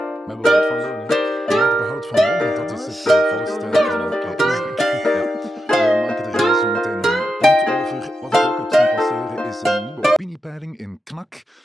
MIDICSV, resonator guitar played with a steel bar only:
0, 0, Header, 1, 2, 480
1, 0, Start_track
1, 0, Key_signature, -3, "major"
1, 0, Tempo, 657174
1, 316, Time_signature, 4, 2, 24, 8
1, 7423, End_track
2, 0, Start_track
2, 0, Title_t, "Resonator guitar played with a steel bar"
2, 0, Program_c, 0, 25
2, 0, Note_on_c, 0, 74, 69
2, 0, Note_on_c, 0, 77, 94
2, 106, Note_off_c, 0, 74, 0
2, 107, Note_off_c, 0, 77, 0
2, 331, Note_on_c, 0, 70, 74
2, 339, Note_on_c, 0, 75, 93
2, 774, Note_off_c, 0, 70, 0
2, 807, Note_on_c, 0, 67, 59
2, 817, Note_on_c, 0, 72, 89
2, 821, Note_off_c, 0, 75, 0
2, 1071, Note_off_c, 0, 67, 0
2, 1098, Note_on_c, 0, 67, 62
2, 1102, Note_off_c, 0, 72, 0
2, 1105, Note_on_c, 0, 70, 82
2, 1542, Note_off_c, 0, 67, 0
2, 1545, Note_off_c, 0, 70, 0
2, 1583, Note_on_c, 0, 74, 72
2, 1587, Note_on_c, 0, 77, 89
2, 2215, Note_off_c, 0, 74, 0
2, 2255, Note_on_c, 0, 70, 71
2, 2261, Note_on_c, 0, 75, 92
2, 2266, Note_off_c, 0, 77, 0
2, 2695, Note_off_c, 0, 70, 0
2, 2735, Note_on_c, 0, 67, 67
2, 2740, Note_on_c, 0, 70, 80
2, 2742, Note_off_c, 0, 75, 0
2, 3176, Note_off_c, 0, 67, 0
2, 3207, Note_on_c, 0, 67, 59
2, 3209, Note_off_c, 0, 70, 0
2, 3212, Note_on_c, 0, 72, 83
2, 3470, Note_off_c, 0, 67, 0
2, 3501, Note_off_c, 0, 72, 0
2, 3504, Note_on_c, 0, 74, 75
2, 3509, Note_on_c, 0, 77, 96
2, 4135, Note_off_c, 0, 74, 0
2, 4182, Note_on_c, 0, 72, 80
2, 4183, Note_off_c, 0, 77, 0
2, 4186, Note_on_c, 0, 75, 99
2, 4620, Note_off_c, 0, 72, 0
2, 4663, Note_off_c, 0, 75, 0
2, 4665, Note_on_c, 0, 70, 92
2, 4666, Note_on_c, 0, 65, 71
2, 5101, Note_off_c, 0, 65, 0
2, 5138, Note_off_c, 0, 70, 0
2, 5140, Note_on_c, 0, 72, 92
2, 5141, Note_on_c, 0, 68, 67
2, 5398, Note_off_c, 0, 68, 0
2, 5425, Note_off_c, 0, 72, 0
2, 5430, Note_on_c, 0, 75, 81
2, 5433, Note_on_c, 0, 79, 110
2, 6058, Note_off_c, 0, 75, 0
2, 6091, Note_off_c, 0, 79, 0
2, 6094, Note_on_c, 0, 77, 102
2, 6098, Note_on_c, 0, 72, 82
2, 6169, Note_off_c, 0, 77, 0
2, 6173, Note_off_c, 0, 72, 0
2, 6377, Note_on_c, 0, 79, 90
2, 6381, Note_on_c, 0, 75, 80
2, 7013, Note_off_c, 0, 75, 0
2, 7047, Note_off_c, 0, 79, 0
2, 7050, Note_on_c, 0, 77, 88
2, 7059, Note_on_c, 0, 72, 75
2, 7126, Note_off_c, 0, 77, 0
2, 7133, Note_off_c, 0, 72, 0
2, 7336, Note_on_c, 0, 75, 92
2, 7340, Note_on_c, 0, 72, 74
2, 7423, Note_off_c, 0, 72, 0
2, 7423, Note_off_c, 0, 75, 0
2, 7423, End_track
0, 0, End_of_file